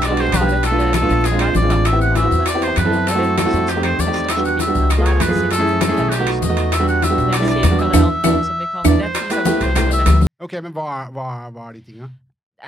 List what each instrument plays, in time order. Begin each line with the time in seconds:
Already playing: upright bass B1
0.02 oboe D5, high bongo, high conga, high timbale, claves, maracas
0.10 grand piano G3 B3 D4 F#4
0.17 oboe C5, high bongo, high conga, high timbale, maracas
0.32 upright bass B1, oboe B4, high bongo, low bongo, high conga, high timbale, claves, maracas
0.41 grand piano G3 B3 D4 G4
0.49 high bongo, maracas
0.63 oboe A4, high bongo, high conga, high timbale, maracas
0.71 grand piano A3 B3 D4 F4
0.79 high conga, maracas
0.93 oboe A4, high bongo, high conga, high timbale, claves, maracas
1.01 grand piano A3 B3 D4 F4
1.09 upright bass A#1, high bongo, high conga, maracas
1.24 oboe G#4, high bongo, high conga, high timbale, maracas
1.31 grand piano G#3 C4 D4 F4
1.39 oboe C5, high bongo, high conga, high timbale, claves, maracas
1.55 upright bass A1, oboe D5, high bongo, low bongo, high conga, low timbale, maracas
1.62 grand piano G#3 C4 D4 F4
1.70 high bongo, high conga, high timbale, maracas
1.85 oboe E5, high bongo, high conga, high timbale, claves, maracas
1.92 grand piano B3 C4 E4 G4
2.01 oboe F#5, high conga, maracas
2.15 oboe E5, high bongo, high conga, high timbale, maracas
2.23 grand piano B3 C4 E4 F#4
2.31 upright bass E2, high bongo, high conga, maracas
2.46 oboe D5, high bongo, high conga, high timbale, claves, maracas
2.54 grand piano B3 C4 E4 G4
2.62 oboe C5, high bongo, high conga, high timbale, maracas
2.76 upright bass F#2, oboe B4, high bongo, low bongo, high conga, high timbale, claves, maracas
2.85 grand piano B3 C4 E4 A4
2.92 high bongo, maracas
3.07 oboe A4, high bongo, high conga, high timbale, maracas
3.15 grand piano A3 C4 E4 F#4
3.23 high conga, maracas
3.38 oboe A4, high bongo, high conga, high timbale, claves, maracas
3.45 grand piano A3 C4 E4 F#4
3.53 upright bass F2, high bongo, high conga, maracas
3.68 oboe G4, high bongo, high conga, high timbale, maracas
3.76 grand piano A3 C4 D#4 G4
3.83 oboe C5, high bongo, high conga, high timbale, claves, maracas
3.99 upright bass E2, oboe D5, high bongo, low bongo, high conga, maracas
4.06 grand piano A3 C4 D#4 G4
4.14 high bongo, high conga, high timbale, maracas
4.29 oboe E5, high bongo, high conga, high timbale, claves, maracas
4.36 grand piano G3 B3 D4 F#4
4.44 oboe F#5, high conga, maracas
4.59 oboe E5, high bongo, high conga, high timbale, maracas
4.67 grand piano G3 B3 D4 F#4
4.75 upright bass C#2, high bongo, high conga, maracas
4.90 oboe D#5, high bongo, high conga, high timbale, claves, maracas
4.97 grand piano A3 B3 F4 G#4
5.05 oboe C#5, high bongo, high conga, high timbale, maracas
5.20 upright bass F#2, oboe B4, high bongo, low bongo, high conga, high timbale, low timbale, claves, maracas
5.28 grand piano A3 B3 F4 G#4
5.36 high bongo, high conga, maracas
5.51 oboe A4, high bongo, high conga, high timbale, maracas
5.58 grand piano A3 C#4 E4 G#4
5.66 high conga, maracas
5.81 oboe A4, high bongo, high conga, high timbale, claves, maracas
5.88 grand piano A3 C#4 E4 G#4
5.96 upright bass B1, high bongo, high conga, maracas
6.09 oboe F#4, high bongo, high conga, high timbale, maracas
6.14 oboe G4
6.19 grand piano A3 B3 D#4 F#4
6.27 high bongo, high conga, high timbale, claves, maracas
6.42 upright bass E2, oboe D#5, high bongo, low bongo, high conga, maracas
6.49 grand piano A3 B3 D#4 F#4
6.57 high bongo, high timbale, maracas
6.72 oboe E5, high bongo, high conga, high timbale, claves, maracas
6.79 grand piano G3 B3 D4 F#4
6.88 oboe F#5, high conga, maracas
7.02 oboe E5, high bongo, high conga, high timbale, maracas
7.10 grand piano G3 B3 D4 F#4
7.18 upright bass B1, high bongo, high conga, maracas
7.33 oboe D5, high bongo, high conga, high timbale, claves, maracas
7.39 grand piano G3 B3 D4 E4
7.48 oboe D5, high bongo, high conga, high timbale, maracas
7.63 upright bass E2, high bongo, low bongo, high conga, high timbale, low timbale, claves, maracas
7.70 grand piano G3 B3 D4 F#4
7.79 oboe E5, high bongo, maracas
7.93 upright bass E2, grand piano B3 D4 E4, high bongo, high conga, high timbale, claves, maracas
8.24 upright bass E2, grand piano B3 D4 E4, high bongo, high conga, high timbale, claves, maracas
8.84 upright bass E2, grand piano B3 D4 E4, oboe D5, high bongo, high conga, high timbale, claves, maracas
9.02 oboe C5
9.15 high bongo, high conga, high timbale, claves, maracas
9.30 grand piano A3 B3 E4 G4, oboe B4, high conga, high timbale, maracas
9.45 grand piano A3 B3 E4 G4, high bongo, high conga, low timbale, maracas
9.60 upright bass C2, oboe C5, high bongo, high timbale, maracas
9.75 grand piano A3 B3 E4 G4, high bongo, high conga, low conga, high timbale, claves, maracas
9.91 oboe E5, high bongo, high conga, maracas
10.06 upright bass D2, high bongo, low bongo, high conga, high timbale, low timbale, claves, maracas
10.21 high bongo, high conga, maracas